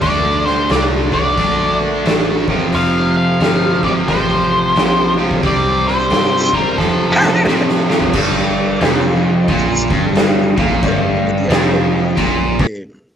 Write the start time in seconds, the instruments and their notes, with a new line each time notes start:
0.00 picked electric bass D2, overdriven electric guitar D3 A3 D4, tonewheel organ A3 F#4 D5, lead electric guitar D5, kick, open hi-hat
0.46 lead electric guitar C5, snare
0.69 picked electric bass C2, overdriven electric guitar D3 A3 D4, lead electric guitar D5, snare, open hi-hat
1.12 overdriven electric guitar D3 A3 D4, lead electric guitar D5, kick
1.38 picked electric bass A#1, overdriven electric guitar D3 A3 D4, kick, open hi-hat
2.05 picked electric bass A1, overdriven electric guitar D3 A3 D4, snare, open hi-hat
2.46 overdriven electric guitar F2 C3 F3, tonewheel organ A#3 F#4 C#5, kick
2.64 tonewheel organ A3 F4 C5
2.72 picked electric bass F1, overdriven electric guitar F2 C3 F3, lead electric guitar F5, open hi-hat
3.17 lead electric guitar F5
3.40 picked electric bass G1, overdriven electric guitar F2 C3 F3, snare, open hi-hat
3.83 overdriven electric guitar F2 C3 F3, lead electric guitar D5, kick
4.08 picked electric bass A1, overdriven electric guitar F2 C3 F3, lead electric guitar C5, kick, open hi-hat
4.76 picked electric bass A#1, overdriven electric guitar F2 C3 F3, snare, open hi-hat
5.18 overdriven electric guitar F2 C3 F3
5.31 kick
5.43 picked electric bass C2, overdriven electric guitar C3 G3 C4, tonewheel organ G3 E4 C5, lead electric guitar D5, kick, open hi-hat
5.88 lead electric guitar C5, snare
6.10 picked electric bass G2, overdriven electric guitar C3 G3 C4, snare, open hi-hat
6.53 overdriven electric guitar C3 G3 C4, lead electric guitar A#4, kick
6.78 picked electric bass F2, overdriven electric guitar F2 C3 F3, tonewheel organ A3 F4 C5, lead electric guitar A4, kick, snare
7.22 snare
7.46 overdriven electric guitar F2 C3 F3, picked electric bass A2, snare
7.69 snare
7.88 overdriven electric guitar F2 C3 F3, snare
8.01 floor tom
8.13 picked electric bass G1, overdriven electric guitar G2, kick, crash
8.37 snare
8.81 picked electric bass F1, overdriven electric guitar F2, snare, crash
9.48 picked electric bass A#1, overdriven electric guitar A#2, kick, crash
9.90 picked electric bass G1, overdriven electric guitar G2, kick
10.15 snare, crash
10.57 picked electric bass A#1, overdriven electric guitar A#2, kick
10.82 picked electric bass G1, overdriven electric guitar G2, kick, crash
11.49 picked electric bass F1, overdriven electric guitar F2, snare, crash
12.17 picked electric bass A#1, overdriven electric guitar A#2, kick, crash
12.59 picked electric bass G1, overdriven electric guitar G2, kick